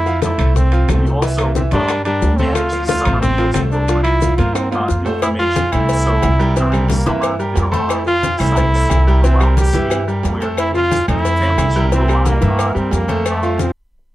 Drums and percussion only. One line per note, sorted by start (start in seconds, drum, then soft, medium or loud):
0.06 high bongo soft
0.06 high conga soft
0.06 maracas soft
0.22 high bongo medium
0.22 high conga medium
0.22 high timbale medium
0.22 low timbale medium
0.22 maracas medium
0.38 high conga soft
0.38 low conga medium
0.38 high timbale loud
0.38 claves medium
0.38 maracas soft
0.55 high bongo medium
0.55 high conga soft
0.55 low conga medium
0.55 maracas medium
0.71 high bongo soft
0.71 high conga soft
0.71 high timbale medium
0.71 maracas soft
0.88 high bongo soft
0.88 low bongo medium
0.88 high conga medium
0.88 high timbale medium
0.88 low timbale medium
0.88 claves medium
0.88 maracas medium
1.06 high bongo soft
1.06 maracas soft
1.22 high bongo medium
1.22 high conga soft
1.22 high timbale medium
1.22 maracas medium
1.38 high bongo soft
1.38 high conga soft
1.38 high timbale medium
1.38 claves medium
1.38 maracas soft
1.55 high bongo medium
1.55 high conga medium
1.55 low timbale medium
1.55 maracas medium
1.71 high conga medium
1.71 high timbale medium
1.71 maracas soft
1.89 high bongo medium
1.89 high conga soft
1.89 high timbale loud
1.89 claves medium
1.89 maracas medium
2.05 high bongo soft
2.05 high conga soft
2.05 high timbale medium
2.05 maracas soft
2.22 high bongo soft
2.22 low bongo medium
2.22 high conga soft
2.22 low timbale medium
2.22 maracas medium
2.38 high bongo soft
2.38 high conga medium
2.38 maracas soft
2.55 high bongo medium
2.55 high conga soft
2.55 high timbale medium
2.55 claves medium
2.55 maracas medium
2.72 high bongo soft
2.72 high conga soft
2.72 maracas soft
2.89 high bongo medium
2.89 high conga medium
2.89 high timbale medium
2.89 low timbale medium
2.89 maracas medium
3.05 high conga soft
3.05 low conga medium
3.05 high timbale medium
3.05 claves medium
3.05 maracas soft
3.23 high bongo medium
3.23 high conga soft
3.23 low conga medium
3.23 maracas medium
3.38 high bongo soft
3.38 high conga soft
3.38 high timbale medium
3.38 maracas soft
3.54 high bongo soft
3.54 low bongo medium
3.54 high conga medium
3.54 high timbale medium
3.54 low timbale medium
3.54 claves medium
3.54 maracas medium
3.72 high bongo soft
3.72 high conga soft
3.72 maracas soft
3.88 high bongo medium
3.88 high conga soft
3.88 high timbale medium
3.88 maracas medium
4.05 high bongo soft
4.05 high conga soft
4.05 high timbale medium
4.05 claves medium
4.05 maracas soft
4.22 high bongo medium
4.22 high conga medium
4.22 low timbale medium
4.22 maracas medium
4.38 high conga medium
4.38 high timbale medium
4.38 maracas soft
4.55 high bongo medium
4.55 high conga soft
4.55 high timbale medium
4.55 claves medium
4.55 maracas medium
4.72 high bongo soft
4.72 high conga soft
4.72 high timbale medium
4.72 maracas soft
4.88 high bongo soft
4.88 low bongo medium
4.88 high conga soft
4.88 maracas medium
5.06 high bongo soft
5.06 low timbale medium
5.06 maracas soft
5.22 cowbell loud
5.22 high conga soft
5.22 low agogo loud
5.22 claves medium
5.22 maracas medium
5.40 high conga soft
5.40 maracas soft
5.56 cowbell medium
5.56 high conga loud
5.56 low timbale medium
5.56 low agogo medium
5.56 maracas medium
5.72 cowbell medium
5.72 high conga soft
5.72 low conga medium
5.72 low agogo loud
5.72 claves medium
5.72 maracas soft
5.89 cowbell loud
5.89 low agogo medium
5.89 maracas medium
6.07 high conga soft
6.07 maracas soft
6.22 cowbell medium
6.22 high conga medium
6.22 low timbale medium
6.22 low agogo loud
6.22 claves medium
6.22 maracas medium
6.40 high conga soft
6.40 maracas soft
6.56 cowbell loud
6.56 low agogo medium
6.56 maracas medium
6.72 high conga soft
6.72 low agogo loud
6.72 claves medium
6.72 maracas soft
6.88 cowbell medium
6.88 high conga loud
6.88 low timbale medium
6.88 low agogo medium
6.88 maracas medium
7.06 cowbell medium
7.06 high conga medium
7.06 maracas soft
7.22 cowbell loud
7.22 high conga soft
7.22 low agogo loud
7.22 claves medium
7.22 maracas medium
7.40 high conga soft
7.40 maracas soft
7.55 cowbell medium
7.55 high conga soft
7.55 low timbale medium
7.55 low agogo medium
7.55 maracas medium
7.73 cowbell medium
7.73 high conga medium
7.73 low agogo medium
7.73 maracas soft
7.89 cowbell loud
7.89 high conga soft
7.89 low agogo loud
7.89 claves medium
7.89 maracas medium
8.07 high conga soft
8.07 maracas soft
8.23 cowbell medium
8.23 high conga loud
8.23 low timbale medium
8.23 low agogo medium
8.23 maracas medium
8.39 cowbell medium
8.39 high conga soft
8.39 low conga medium
8.39 low agogo loud
8.39 claves medium
8.39 maracas soft
8.56 cowbell loud
8.56 high conga soft
8.56 low conga medium
8.56 low agogo medium
8.56 maracas medium
8.74 maracas soft
8.90 cowbell medium
8.90 high conga medium
8.90 low timbale medium
8.90 low agogo loud
8.90 claves medium
8.90 maracas medium
9.08 maracas soft
9.23 cowbell loud
9.23 low agogo medium
9.23 maracas medium
9.40 high conga soft
9.40 low agogo loud
9.40 claves medium
9.40 maracas soft
9.57 cowbell medium
9.57 high conga loud
9.57 low timbale medium
9.57 low agogo medium
9.57 maracas medium
9.73 cowbell medium
9.73 high conga loud
9.73 maracas soft
9.90 cowbell loud
9.90 high conga soft
9.90 low agogo loud
9.90 claves medium
9.90 maracas medium
10.07 high conga soft
10.07 maracas soft
10.23 cowbell medium
10.23 high conga soft
10.23 low timbale medium
10.23 low agogo medium
10.23 maracas medium
10.40 cowbell medium
10.40 low agogo medium
10.40 maracas soft
10.57 cowbell loud
10.57 high conga soft
10.57 low agogo medium
10.57 claves medium
10.57 maracas medium
10.75 high conga soft
10.75 maracas soft
10.91 cowbell medium
10.91 high conga medium
10.91 low timbale medium
10.91 low agogo medium
10.91 maracas medium
11.08 cowbell medium
11.08 high conga soft
11.08 low conga medium
11.08 low agogo loud
11.08 claves medium
11.08 maracas soft
11.25 cowbell loud
11.25 high conga soft
11.25 low agogo medium
11.25 maracas medium
11.42 high conga soft
11.42 maracas soft
11.58 cowbell medium
11.58 high conga medium
11.58 low timbale medium
11.58 low agogo loud
11.58 claves medium
11.58 maracas medium
11.76 maracas soft
11.92 cowbell loud
11.92 high conga soft
11.92 low agogo medium
11.92 maracas medium
12.08 high conga soft
12.08 low agogo loud
12.08 claves medium
12.08 maracas soft
12.25 cowbell medium
12.25 high conga loud
12.25 low timbale medium
12.25 low agogo medium
12.25 maracas medium
12.42 cowbell medium
12.42 high conga medium
12.42 maracas soft
12.59 cowbell loud
12.59 high conga soft
12.59 low agogo loud
12.59 claves medium
12.59 maracas medium
12.76 high conga soft
12.76 maracas soft
12.91 cowbell medium
12.91 high conga soft
12.91 low timbale medium
12.91 low agogo medium
12.91 maracas medium
13.08 cowbell medium
13.08 high conga medium
13.08 low agogo medium
13.08 maracas soft
13.25 cowbell loud
13.25 high conga soft
13.25 low agogo loud
13.25 claves medium
13.25 maracas medium
13.42 high conga soft
13.42 maracas soft
13.58 cowbell medium
13.58 high conga loud
13.58 low timbale medium
13.58 low agogo medium
13.58 maracas medium